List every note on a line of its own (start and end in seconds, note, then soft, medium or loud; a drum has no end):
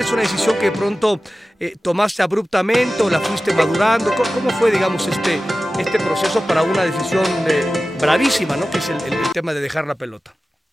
0.00 0.40 D2 medium
0.00 0.70 D3 medium
0.00 0.48 G3 medium
0.00 0.72 B3 medium
0.00 0.13 D4 medium
0.00 0.20 D4 medium
0.00 0.20 E4 medium
0.00 0.48 E4 medium
0.00 0.11 G4 medium
0.00 0.20 G4 medium
0.00 0.20 B4 loud
0.00 0.11 B4 medium
0.00 closed hi-hat medium
0.12 muted clean electric guitar stroke soft
0.24 muted clean electric guitar stroke soft
0.24 clap loud
0.24 closed hi-hat medium
0.37 0.48 D4 medium
0.37 0.50 E4 medium
0.37 0.48 G4 medium
0.37 0.49 B4 loud
0.37 muted clean electric guitar stroke soft
0.49 0.70 G2 medium
0.49 0.74 A3 medium
0.49 0.62 D4 medium
0.49 0.69 D4 loud
0.49 0.70 G4 medium
0.49 0.74 G4 medium
0.49 0.70 A4 medium
0.49 0.61 A4 medium
0.49 0.70 B4 loud
0.49 0.61 B4 medium
0.49 closed hi-hat medium
0.62 0.73 D4 medium
0.62 0.73 A4 medium
0.62 0.73 B4 medium
0.75 kick loud
0.75 snare medium
2.74 6.46 D3 medium
2.74 6.46 G3 medium
2.74 6.46 C4 medium
2.74 2.95 D4 medium
2.74 2.88 F4 medium
2.74 2.95 F4 medium
2.74 6.46 F4 medium
2.74 2.95 G4 medium
2.74 2.86 G4 medium
2.74 2.95 C5 loud
2.74 2.86 C5 medium
2.74 kick loud
2.74 closed hi-hat medium
2.74 crash loud
2.74 tambourine medium
2.87 muted clean electric guitar stroke soft
2.99 3.40 G2 medium
2.99 muted clean electric guitar stroke soft
2.99 closed hi-hat medium
3.12 3.32 D4 medium
3.12 3.32 F4 medium
3.12 3.23 F4 medium
3.12 3.33 G4 medium
3.12 3.23 G4 medium
3.12 3.23 C5 medium
3.12 3.33 C5 loud
3.12 kick medium
3.24 muted clean electric guitar stroke soft
3.24 clap loud
3.24 closed hi-hat medium
3.24 tambourine loud
3.37 muted clean electric guitar stroke soft
3.49 3.70 G2 medium
3.49 3.77 D4 medium
3.49 3.64 F4 medium
3.49 3.77 F4 medium
3.49 3.77 G4 medium
3.49 3.62 G4 medium
3.49 3.77 C5 loud
3.49 3.61 C5 medium
3.49 closed hi-hat medium
3.49 tambourine medium
3.62 muted clean electric guitar stroke soft
3.62 closed hi-hat medium
3.74 3.95 G2 medium
3.74 3.88 F4 medium
3.74 3.86 G4 medium
3.74 3.86 C5 loud
3.74 kick medium
3.74 closed hi-hat loud
3.74 tambourine soft
3.87 muted clean electric guitar stroke soft
3.99 4.40 G2 medium
3.99 4.27 D4 medium
3.99 4.27 F4 medium
3.99 4.27 G4 medium
3.99 4.27 C5 loud
3.99 muted clean electric guitar stroke soft
3.99 closed hi-hat medium
3.99 tambourine soft
4.12 4.23 F4 medium
4.12 4.23 G4 medium
4.12 4.23 C5 medium
4.24 muted clean electric guitar stroke soft
4.24 clap loud
4.24 closed hi-hat medium
4.24 tambourine medium
4.37 muted clean electric guitar stroke medium
4.49 4.90 G2 medium
4.49 4.63 D4 medium
4.49 4.63 F4 medium
4.49 4.63 G4 medium
4.49 4.61 G4 loud
4.49 4.63 A4 loud
4.49 4.61 C5 medium
4.49 kick medium
4.49 open hi-hat medium
4.49 tambourine medium
4.62 muted clean electric guitar stroke medium
4.62 closed hi-hat soft
4.74 4.95 D4 medium
4.74 4.88 F4 medium
4.74 4.95 F4 medium
4.74 4.95 G4 medium
4.74 4.86 G4 medium
4.74 4.95 C5 medium
4.74 4.86 C5 medium
4.74 kick loud
4.74 closed hi-hat medium
4.74 tambourine soft
4.87 muted clean electric guitar stroke soft
4.99 5.40 G2 medium
4.99 muted clean electric guitar stroke soft
4.99 closed hi-hat medium
4.99 tambourine soft
5.12 5.32 D4 medium
5.12 5.32 F4 medium
5.12 5.23 F4 soft
5.12 5.32 G4 medium
5.12 5.23 G4 medium
5.12 5.23 C5 medium
5.12 5.33 C5 loud
5.12 kick loud
5.24 muted clean electric guitar stroke soft
5.24 clap loud
5.24 closed hi-hat medium
5.24 tambourine medium
5.37 muted clean electric guitar stroke medium
5.49 5.70 G2 loud
5.49 5.77 D4 medium
5.49 5.63 F4 medium
5.49 5.77 F4 medium
5.49 5.77 G4 medium
5.49 5.61 G4 medium
5.49 5.77 C5 loud
5.49 5.61 C5 medium
5.49 kick medium
5.49 closed hi-hat medium
5.49 tambourine medium
5.62 muted clean electric guitar stroke medium
5.62 closed hi-hat medium
5.74 5.95 G2 loud
5.74 muted clean electric guitar stroke soft
5.74 kick medium
5.74 closed hi-hat medium
5.74 tambourine soft
5.87 5.98 F4 medium
5.87 5.99 G4 medium
5.87 5.99 C5 medium
5.99 6.40 G2 medium
5.99 6.27 D4 medium
5.99 6.10 F4 medium
5.99 6.27 F4 medium
5.99 6.27 G4 medium
5.99 6.11 G4 medium
5.99 6.27 C5 loud
5.99 6.11 C5 medium
5.99 kick medium
5.99 closed hi-hat medium
5.99 tambourine soft
6.12 muted clean electric guitar stroke soft
6.24 muted clean electric guitar stroke soft
6.24 clap loud
6.24 closed hi-hat medium
6.24 tambourine medium
6.37 muted clean electric guitar stroke soft
6.49 6.90 F2 medium
6.49 9.32 C3 medium
6.49 9.32 F3 medium
6.49 9.32 A3 medium
6.49 6.63 E4 medium
6.49 6.99 E4 loud
6.49 7.00 F4 medium
6.49 7.00 A4 medium
6.49 6.61 A4 medium
6.49 7.00 C5 loud
6.49 6.61 C5 medium
6.49 9.32 E5 medium
6.49 kick medium
6.49 open hi-hat medium
6.49 tambourine medium
6.62 muted clean electric guitar stroke soft
6.62 closed hi-hat soft
6.74 6.88 E4 medium
6.74 6.86 A4 loud
6.74 6.86 C5 loud
6.74 kick loud
6.74 closed hi-hat medium
6.74 tambourine soft
6.87 muted clean electric guitar stroke soft
6.99 7.40 F2 loud
6.99 muted clean electric guitar stroke soft
6.99 closed hi-hat medium
6.99 tambourine soft
7.12 7.32 E4 medium
7.12 7.23 E4 medium
7.12 7.32 F4 medium
7.12 7.33 A4 medium
7.12 7.23 A4 medium
7.12 7.23 C5 medium
7.12 7.33 C5 medium
7.12 kick medium
7.24 muted clean electric guitar stroke soft
7.24 clap loud
7.24 closed hi-hat medium
7.24 tambourine loud
7.37 muted clean electric guitar stroke soft
7.49 7.70 F2 medium
7.49 7.64 E4 medium
7.49 7.77 E4 medium
7.49 7.77 F4 medium
7.49 7.77 A4 medium
7.49 7.62 A4 medium
7.49 7.77 C5 medium
7.49 7.61 C5 medium
7.49 closed hi-hat medium
7.49 tambourine medium
7.62 muted clean electric guitar stroke medium
7.62 closed hi-hat medium
7.74 7.95 F2 loud
7.74 7.89 E4 medium
7.74 7.87 A4 medium
7.74 7.86 C5 medium
7.74 kick medium
7.74 closed hi-hat loud
7.74 tambourine soft
7.87 muted clean electric guitar stroke medium
7.99 8.40 F2 medium
7.99 8.27 E4 medium
7.99 8.27 F4 medium
7.99 8.27 A4 medium
7.99 8.27 C5 loud
7.99 muted clean electric guitar stroke soft
7.99 closed hi-hat medium
7.99 tambourine soft
8.12 8.23 E4 medium
8.12 8.23 A4 medium
8.12 8.23 C5 medium
8.24 muted clean electric guitar stroke soft
8.24 clap loud
8.24 closed hi-hat loud
8.24 tambourine medium
8.37 muted clean electric guitar stroke soft
8.49 8.90 F2 medium
8.49 8.63 E4 medium
8.49 8.63 F4 medium
8.49 8.63 A4 medium
8.49 8.63 C5 loud
8.49 kick medium
8.49 open hi-hat medium
8.49 tambourine medium
8.62 muted clean electric guitar stroke soft
8.62 closed hi-hat soft
8.74 8.88 E4 medium
8.74 8.95 E4 medium
8.74 8.95 F4 medium
8.74 8.95 A4 medium
8.74 8.86 A4 medium
8.74 8.95 C5 loud
8.74 8.86 C5 medium
8.74 kick loud
8.74 closed hi-hat medium
8.74 tambourine soft
8.87 muted clean electric guitar stroke soft
8.99 9.32 F2 medium
8.99 muted clean electric guitar stroke soft
8.99 closed hi-hat medium
8.99 tambourine soft
9.12 9.32 E4 medium
9.12 9.23 E4 medium
9.12 9.32 F4 medium
9.12 9.32 A4 medium
9.12 9.23 A4 medium
9.12 9.23 C5 medium
9.12 9.32 C5 loud
9.12 kick medium
9.24 muted clean electric guitar stroke soft
9.24 clap loud
9.24 closed hi-hat medium
9.24 tambourine loud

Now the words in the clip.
¿Es una decisión que de pronto eh, tomaste abruptamente o la fuiste madurando? ¿Cómo, fue, digamos, este, este proceso para una decisión eh, bravísima, ¿no? que es el, el, tema de dejar la pelota?